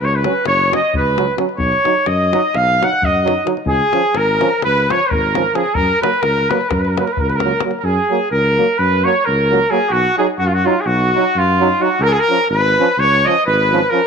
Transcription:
0.00 tuba C#2, trumpet B4
0.04 cornet C#5, trumpet C#5
0.15 cornet B4, trumpet B4
0.24 trombone F#3, euphonium C#4, davul high
0.46 tuba F#1, trumpet C#5, cornet C#5, davul high
0.61 davul high
0.70 trombone F#3, euphonium C#4, cornet D#5, trumpet D#5, davul high
0.94 tuba C#2, cornet B4, trumpet B4, davul low
1.16 trombone F#3, euphonium C#4, davul high
1.37 trombone F#3, euphonium C#4, davul high
1.49 davul high
1.58 tuba B1, cornet C#5, trumpet C#5, davul low
1.72 davul high
1.85 trombone F#3, euphonium D#4, davul high
1.97 davul high
2.06 tuba F#2, cornet D#5, trumpet D#5, davul high
2.33 trombone F#3, euphonium D#4, davul high
2.54 tuba B1, cornet F5, trumpet F5, davul high
2.68 davul high
2.80 trombone F#3, euphonium D#4, cornet F#5, davul high
2.85 trumpet F#5
2.93 davul high
3.02 tuba F#2, cornet D#5, davul low
3.06 trumpet D#5
3.24 trombone F#3, euphonium D#4, davul high
3.45 trombone F#3, euphonium D#4, davul high
3.57 davul high
3.66 tuba C#2, trumpet G#4, cornet G#4, davul low
3.80 davul high
3.93 trombone F3, euphonium C#4, davul high
4.04 davul high
4.15 tuba G#1, trumpet A#4, cornet A#4, davul high
4.40 trombone F3, euphonium C#4, davul high
4.62 tuba C#2, cornet B4, trumpet B4, davul high
4.77 davul high
4.89 trombone F3, euphonium C#4, trumpet C#5, cornet C#5, davul high
5.00 davul high
5.11 tuba G#1, cornet A#4, trumpet A#4, davul low
5.34 trombone F3, euphonium C#4, davul high
5.54 trombone F3, euphonium C#4, cornet G#4, trumpet G#4, davul high
5.66 davul high
5.75 tuba F#2, trumpet A#4, cornet A#4, davul low
6.02 trombone F#3, euphonium A#3, cornet B4, trumpet B4, davul high
6.13 davul high
6.21 tuba C#2, cornet A#4, trumpet A#4, davul high
6.37 davul high
6.49 trombone F#3, euphonium A#3, cornet B4, trumpet B4, davul high
6.61 davul high
6.69 tuba F#2, cornet A#4, davul high, davul low
6.74 trumpet A#4
6.79 cornet B4, trumpet B4
6.85 cornet A#4, davul high
6.91 trumpet A#4
6.97 trombone F#3, euphonium A#3, trumpet B4, cornet B4, davul high
7.04 cornet A#4, trumpet A#4, davul high
7.12 cornet B4, trumpet B4
7.17 tuba C#2, cornet A#4, davul low
7.21 trumpet A#4
7.29 trumpet B4, cornet B4, davul high
7.36 cornet A#4, trumpet A#4
7.40 trombone F#3, euphonium A#3, davul high
7.51 davul high
7.60 trombone F#3, euphonium A#3, davul high
7.71 davul high
7.77 cornet A#4, trumpet A#4
7.84 tuba F#2, cornet G#4, trumpet G#4
8.10 trombone F#3, euphonium A#3
8.31 tuba C#2, trumpet A#4, cornet A#4
8.58 trombone F#3, euphonium A#3
8.78 tuba F#2, cornet B4, trumpet B4
9.04 trombone F#3, euphonium A#3, cornet C#5, trumpet C#5
9.25 tuba C#2, trumpet A#4, cornet A#4
9.51 trombone F#3, euphonium A#3
9.70 trombone F#3, euphonium A#3, trumpet G#4, cornet G#4
9.89 tuba B1, trumpet F#4, cornet F#4
10.18 trombone F#3, euphonium D#4, cornet G#4, trumpet G#4
10.38 tuba F#2, cornet F#4, trumpet F#4
10.46 trumpet F4, cornet F4
10.53 trumpet F#4, cornet F#4
10.65 trombone F#3, euphonium D#4, cornet F4, trumpet F4
10.81 cornet G#4, trumpet G#4
10.86 tuba B1, cornet F#4, trumpet F#4
11.15 trombone F#3, euphonium D#4
11.35 tuba F#2, cornet F4, trumpet F4
11.60 trombone F#3, euphonium D#4
11.80 trombone F#3, euphonium D#4, cornet F#4, trumpet F#4
12.00 tuba C#2, trumpet A#4, cornet A#4
12.08 trumpet G#4
12.13 cornet G#4
12.17 trumpet A#4, cornet A#4
12.28 trombone F3, euphonium C#4
12.49 tuba G#1, trumpet B4, cornet B4
12.79 trombone F3, euphonium C#4
12.97 tuba C#2, trumpet C#5, cornet C#5
13.25 trombone F3, euphonium C#4, trumpet D#5, cornet D#5
13.46 tuba G#1, cornet B4, trumpet B4
13.72 trombone F3, euphonium C#4
13.90 trombone F3, euphonium C#4, trumpet A#4, cornet A#4

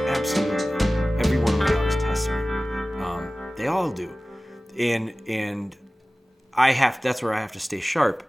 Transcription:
Already playing: fingered electric bass D2, clean electric guitar F#3 C4 D4 A4, synth drone D4, analog synth pad D4 D5, celesta A4, felt piano C5
0.15 closed hi-hat
0.35 celesta D5, snare, closed hi-hat, maracas
0.59 maracas
0.79 fingered electric bass A1, celesta C5, snare, closed hi-hat, maracas
1.23 fingered electric bass D2, celesta A4, snare, closed hi-hat, maracas
1.47 snare, closed hi-hat, maracas
1.61 clean electric guitar G3
1.65 fingered electric bass A1, clean electric guitar C4, celesta A4, kick, clap
1.70 clean electric guitar E4, felt piano A4
1.76 clean electric guitar A4

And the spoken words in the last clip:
Absolutely. Every one of my dogs tests me. Um, they all do, and and I have. That's where I have to stay sharp.